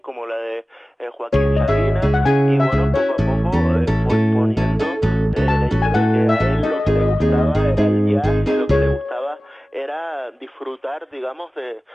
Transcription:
1.32 fingered electric bass C#2, nylon-string guitar C#4 E4 G#4, steel pan C#5
1.56 steel pan D#5
1.67 fingered electric bass G#1, nylon-string guitar C#4 E4 G#4, steel pan E5
2.02 fingered electric bass C#2, nylon-string guitar C#4 E4 G#4
2.14 steel pan F#5
2.25 fingered electric bass C#3, nylon-string guitar C#4 E4 G#4, steel pan G#5
2.60 steel pan E5
2.72 fingered electric bass C#2, nylon-string guitar C#4 E4 G#4
2.94 nylon-string guitar C#4 E4 F#4, steel pan C#5
3.18 fingered electric bass A1, nylon-string guitar C#4 E4 A4
3.52 fingered electric bass E2, nylon-string guitar C#4 E4 A4
3.87 fingered electric bass A1, nylon-string guitar C#4 E4 A4
4.10 fingered electric bass A2, nylon-string guitar C#4 E4 A4
4.57 fingered electric bass A1, nylon-string guitar C#4 E4 A4
4.79 nylon-string guitar C#4 E4 A4
5.02 fingered electric bass A1, nylon-string guitar C#4 F#4 A4
5.36 fingered electric bass C#2, nylon-string guitar C#4 F#4 A4
5.48 steel pan A5
5.70 fingered electric bass A1, nylon-string guitar C#4 F#4 A4
5.82 steel pan G#5
5.94 fingered electric bass A2, nylon-string guitar C#4 F#4 A4, steel pan F#5
6.29 steel pan E5
6.40 fingered electric bass A1, nylon-string guitar C#4 F#4 A4
6.63 nylon-string guitar C#4 F#4 A4, steel pan D#5
6.73 steel pan D#5
6.80 steel pan D#5
6.87 fingered electric bass G#1, nylon-string guitar C4 D#4 G#4
6.95 steel pan D#5
7.02 steel pan D#5
7.08 steel pan D#5
7.15 steel pan D#5
7.20 fingered electric bass D#2, nylon-string guitar C4 D#4 G#4, steel pan D#5
7.30 steel pan D#5
7.38 steel pan D#5
7.55 fingered electric bass G#1, nylon-string guitar C4 D#4 G#4
7.77 fingered electric bass G#2, nylon-string guitar C4 D#4 G#4
8.24 fingered electric bass G#1, nylon-string guitar C4 D#4 G#4
8.46 nylon-string guitar C4 D#4 G#4
8.69 fingered electric bass C#2, nylon-string guitar C#4 E4 G#4, steel pan C#5

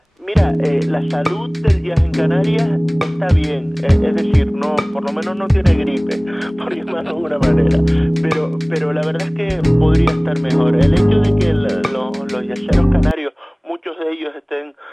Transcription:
0.35 tine electric piano E3 B3 C#4 D#4, kick, closed hi-hat
0.40 tine electric piano G#4
0.65 closed hi-hat
0.82 closed hi-hat
1.10 closed hi-hat
1.25 cross-stick, closed hi-hat
1.55 closed hi-hat
1.67 kick, closed hi-hat
1.96 kick, closed hi-hat
2.12 tine electric piano D#3 B3 C#4 D#4, closed hi-hat
2.17 tine electric piano E3 G#4
2.44 closed hi-hat
2.59 closed hi-hat
2.88 closed hi-hat
3.01 cross-stick, closed hi-hat
3.29 kick, closed hi-hat
3.44 closed hi-hat
3.77 closed hi-hat
3.88 tine electric piano F#3 G#3 B3 D4, kick, closed hi-hat
3.93 tine electric piano G#4
4.18 closed hi-hat
4.34 kick, closed hi-hat
4.63 closed hi-hat
4.78 cross-stick, closed hi-hat
5.08 closed hi-hat
5.22 closed hi-hat
5.50 kick, closed hi-hat
5.64 tine electric piano F#3 A3 C4, kick, closed hi-hat
5.68 tine electric piano D#4 G4
5.75 tine electric piano G#4
5.97 closed hi-hat
6.11 closed hi-hat
6.41 closed hi-hat
7.41 upright bass C#2, tine electric piano E3 B3 C#4 D#4, closed hi-hat
7.46 tine electric piano G#4
7.71 closed hi-hat
7.88 closed hi-hat
8.16 closed hi-hat
8.31 cross-stick, closed hi-hat
8.61 closed hi-hat
8.76 closed hi-hat
9.03 closed hi-hat
9.20 closed hi-hat
9.49 muted upright bass stroke, closed hi-hat
9.61 upright bass B1, tine electric piano E3 B3 C#4 D#4, closed hi-hat
9.66 tine electric piano G#4
9.95 closed hi-hat
10.07 cross-stick, closed hi-hat
10.36 closed hi-hat
10.49 tine electric piano E3 B3 C#4 D#4, closed hi-hat
10.54 tine electric piano G#4
10.81 upright bass F#1, closed hi-hat
10.94 upright bass G#1, tine electric piano F#3 G#3 B3 D4, closed hi-hat
10.99 tine electric piano G#4
11.25 closed hi-hat
11.41 closed hi-hat
11.69 closed hi-hat
11.84 cross-stick, closed hi-hat
12.14 closed hi-hat
12.29 closed hi-hat
12.56 closed hi-hat
12.70 upright bass G1, tine electric piano F3 B3 C#4 D4, closed hi-hat
12.75 tine electric piano G4
13.03 closed hi-hat

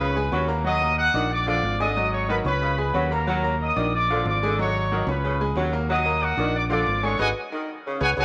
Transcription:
Already playing: fingered electric bass C#2, grand piano C#4 C#5 C#6, trumpet section B4 B5
0.00 saxophone section C#3
0.16 grand piano G#3 G#4 G#5
0.32 fingered electric bass D#2, saxophone section F#3, grand piano C#4 C#5 C#6
0.48 grand piano A#3 A#4 A#5
0.64 grand piano F#3 F#4 F#5, saxophone section F#3, trumpet section D#5 D#6
0.81 grand piano A#3 A#4 A#5
0.98 trumpet section F#4 F#5
1.14 fingered electric bass A#1, saxophone section D#3, grand piano D4 D5 D6
1.31 trumpet section D5 D6
1.47 saxophone section D3, grand piano F3 F4 F5, trumpet section D5 D6
1.63 fingered electric bass G#1
1.80 saxophone section D3, grand piano G#3 G#4 G#5, trumpet section D#5 D#6
1.97 grand piano F#3 F#4 D#5
2.13 trumpet section C#5 C#6
2.29 saxophone section D#3, grand piano F#3 F#4 F#5, trumpet section B4 B5
2.45 fingered electric bass C#2, grand piano C#4 C#5 C#6, trumpet section B4 B5
2.61 saxophone section C#3
2.78 grand piano G#3 G#4 G#5, trumpet section B4 B5
2.94 fingered electric bass D#2, saxophone section F#3, grand piano C#4 C#5 C#6
3.11 grand piano A#3 A#4 A#5, trumpet section A#4 A#5
3.27 grand piano F#3 F#4 F#5, saxophone section F#3
3.43 grand piano A#3 A#4 A#5
3.62 trumpet section D#5 D#6
3.76 fingered electric bass A#1, saxophone section D#3, grand piano D4 D5 D6
3.95 trumpet section D5 D6
4.10 saxophone section D3, grand piano F3 F4 F5
4.25 fingered electric bass G#1, trumpet section D5 D6
4.43 saxophone section D3, grand piano G#3 G#4 G#5
4.58 grand piano F#3 F#4 D#5, trumpet section C#5 C#6
4.92 saxophone section D#3, grand piano F#3 F#4 F#5
5.07 fingered electric bass C#2, grand piano C#4 C#5 C#6, trumpet section B4 B5
5.24 saxophone section C#3
5.41 grand piano G#3 G#4 G#5
5.55 fingered electric bass D#2, saxophone section F#3, grand piano C#4 C#5 C#6
5.73 grand piano A#3 A#4 A#5
5.89 grand piano F#3 F#4 F#5, saxophone section F#3, trumpet section D#5 D#6
6.05 grand piano A#3 A#4 A#5
6.22 trumpet section F#4 F#5
6.37 fingered electric bass A#1, saxophone section D#3, grand piano D4 D5 D6
6.55 trumpet section D5 D6
6.70 saxophone section D3, grand piano F3 F4 F5, trumpet section D5 D6
6.87 fingered electric bass G#1
7.03 saxophone section D3, grand piano G#3 G#4 G#5, trumpet section C#5 C#6
7.19 fingered electric bass G#1, grand piano F#4 G#4 B4, trumpet section D#5 F#5 G#5
7.52 saxophone section D#3
7.86 saxophone section C#3
8.01 fingered electric bass C#2, grand piano G#4 B4 C#5, trumpet section C#5 F#5 G#5
8.17 fingered electric bass C#2, saxophone section F#3, grand piano G#4 B4 C#5, trumpet section C#5 F#5 G#5

